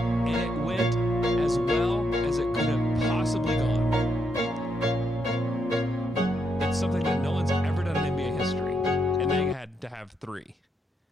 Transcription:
0.00 0.67 A#1 medium
0.00 0.16 A#2 soft
0.00 0.67 A#2 medium
0.00 0.74 A#3 medium
0.00 2.54 F4 soft
0.00 2.09 C#5 soft
0.00 2.54 C#5 soft
0.00 2.08 C#6 soft
0.00 2.54 C#6 soft
0.33 0.60 A#2 soft
0.33 0.42 A#4 soft
0.33 0.42 C#5 soft
0.33 0.41 F5 soft
0.77 1.57 A#1 medium
0.77 1.05 A#2 medium
0.77 1.57 A#2 medium
0.77 2.57 F4 medium
0.77 0.87 A#4 soft
0.77 0.86 C#5 medium
0.77 0.86 F5 soft
1.23 1.50 A#2 soft
1.23 1.31 A#4 soft
1.23 1.31 C#5 soft
1.23 1.31 F5 soft
1.67 2.47 A#1 medium
1.67 2.47 A#2 medium
1.67 1.95 A#2 soft
1.67 1.77 A#4 soft
1.67 1.76 C#5 soft
1.67 1.75 F5 soft
2.12 2.39 A#2 soft
2.12 2.21 A#4 soft
2.12 2.20 C#5 soft
2.12 2.20 F5 soft
2.56 3.37 A#1 medium
2.56 3.36 A#2 medium
2.56 2.84 A#2 medium
2.56 4.36 D#4 medium
2.56 6.12 F4 soft
2.56 2.66 A#4 soft
2.56 2.64 C#5 soft
2.56 6.12 C#5 soft
2.56 2.66 F5 soft
2.56 6.12 C6 soft
3.02 3.29 A#2 soft
3.02 3.11 A#4 soft
3.02 3.10 C#5 soft
3.02 3.11 F5 soft
3.46 4.26 A#1 medium
3.46 4.26 A#2 medium
3.46 3.74 A#2 soft
3.46 3.55 A#4 soft
3.46 3.54 C#5 soft
3.46 3.55 F5 soft
3.91 4.18 A#2 soft
3.91 4.00 A#4 soft
3.91 4.00 C#5 soft
3.91 4.00 F5 soft
3.91 6.57 A#5 soft
4.36 5.15 A#1 medium
4.36 4.63 A#2 medium
4.36 5.15 A#2 medium
4.36 5.26 C#4 medium
4.36 4.45 A#4 soft
4.36 4.44 C#5 soft
4.36 4.45 F5 soft
4.81 5.08 A#2 soft
4.81 4.89 A#4 soft
4.81 4.89 C#5 soft
4.81 4.89 F5 soft
5.25 6.05 A#1 soft
5.25 5.52 A#2 soft
5.25 6.05 A#2 medium
5.25 6.15 C4 medium
5.25 5.34 A#4 soft
5.25 5.33 C#5 soft
5.25 5.34 F5 soft
5.70 5.97 A#2 soft
5.70 5.79 A#4 soft
5.70 5.79 C#5 soft
5.70 5.79 F5 soft
6.15 6.94 F#1 medium
6.15 6.42 F#2 medium
6.15 6.94 F#2 medium
6.15 7.78 A#3 medium
6.15 9.53 G#4 soft
6.15 6.24 G#4 soft
6.15 9.53 C#5 soft
6.15 6.24 C#5 soft
6.15 6.24 F#5 soft
6.15 9.53 G#5 soft
6.60 6.87 F#2 soft
6.60 6.69 G#4 soft
6.60 6.69 C#5 soft
6.60 6.68 F#5 soft
7.04 7.84 F#1 medium
7.04 7.32 F#2 soft
7.04 7.84 F#2 medium
7.04 7.13 G#4 soft
7.04 7.12 C#5 soft
7.04 7.12 F#5 soft
7.49 7.77 F#2 soft
7.49 7.58 G#4 soft
7.49 7.57 C#5 soft
7.49 7.58 F#5 soft
7.94 8.73 F#1 medium
7.94 8.21 F#2 medium
7.94 8.74 F#2 medium
7.94 9.53 F#4 medium
7.94 8.03 G#4 soft
7.94 8.03 C#5 soft
7.94 8.02 F#5 soft
8.40 8.66 F#2 soft
8.40 8.48 G#4 soft
8.40 8.48 C#5 soft
8.40 8.48 F#5 soft
8.84 9.53 F#1 medium
8.84 9.11 F#2 soft
8.84 9.53 F#2 medium
8.84 8.93 G#4 soft
8.84 8.93 C#5 soft
8.84 8.92 F#5 soft
9.29 9.53 F#2 medium
9.29 9.38 G#4 soft
9.29 9.37 C#5 soft
9.29 9.37 F#5 soft

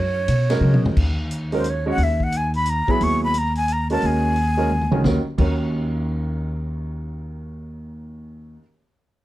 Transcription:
0.00 0.28 F#2 medium
0.00 0.81 C#5 medium
0.28 0.60 B2 medium
0.28 hi-hat pedal medium
0.28 ride medium
0.50 0.94 G#3 medium
0.50 0.94 C#4 medium
0.50 0.94 F#4 medium
0.50 0.95 A#4 medium
0.50 snare soft
0.50 ride medium
0.61 0.73 C#3 medium
0.61 high tom soft
0.73 0.84 B2 soft
0.73 high tom medium
0.85 0.95 F#2 medium
0.85 mid tom medium
0.97 1.95 D#2 medium
0.97 kick medium
0.97 crash medium
1.31 closed hi-hat medium
1.52 1.63 G#3 medium
1.52 1.64 C#4 medium
1.52 1.64 F#4 medium
1.52 1.64 A#4 medium
1.52 open hi-hat soft
1.57 1.71 C5 medium
1.64 closed hi-hat medium
1.70 1.89 C#5 medium
1.86 1.97 G#3 medium
1.86 1.97 C#4 medium
1.86 1.98 F#4 medium
1.86 1.98 C#5 medium
1.86 2.05 F#5 medium
1.98 2.84 D#2 medium
1.98 open hi-hat soft
2.03 2.25 E5 medium
2.20 2.38 F#5 medium
2.20 kick soft
2.32 closed hi-hat medium
2.37 2.55 G#5 medium
2.54 2.71 B5 medium
2.54 open hi-hat soft
2.66 2.92 A#5 medium
2.66 closed hi-hat medium
2.88 3.32 F#3 medium
2.88 3.32 B3 medium
2.88 3.33 E4 medium
2.88 3.33 G#4 medium
2.88 3.05 B5 medium
2.88 muted upright bass stroke soft
2.88 kick medium
3.01 3.99 D#2 medium
3.01 3.23 C#6 loud
3.01 open hi-hat soft
3.24 3.40 B5 medium
3.34 closed hi-hat medium
3.38 3.56 A#5 medium
3.55 3.74 G#5 medium
3.55 open hi-hat soft
3.68 closed hi-hat soft
3.73 3.90 A#5 medium
3.90 4.34 G#3 medium
3.90 4.34 C#4 medium
3.90 4.35 F#4 medium
3.90 4.35 A#4 medium
3.90 4.08 A5 medium
3.90 open hi-hat soft
4.02 4.89 D#2 medium
4.02 open hi-hat soft
4.06 5.00 G#5 medium
4.36 open hi-hat soft
4.57 4.69 G#3 medium
4.57 4.69 C#4 medium
4.57 4.70 F#4 medium
4.57 4.70 A#4 medium
4.69 mid tom soft
4.81 mid tom medium
4.91 5.03 C#2 medium
4.91 5.03 D#3 medium
4.91 5.03 G#3 medium
4.91 5.03 C#4 medium
4.91 5.04 F#4 medium
4.91 5.04 A#4 medium
4.91 mid tom medium
5.04 5.17 D#2 medium
5.04 5.18 D#2 medium
5.04 5.18 D#3 medium
5.04 5.19 C#4 medium
5.04 5.19 F#4 medium
5.04 5.19 A#4 medium
5.04 kick medium
5.04 snare medium
5.38 8.59 D#2 medium
5.38 8.55 D#2 medium
5.38 8.59 D#3 medium
5.38 8.60 C#4 medium
5.38 8.60 F#4 soft
5.38 8.60 A#4 medium
5.38 kick medium
5.38 crash medium

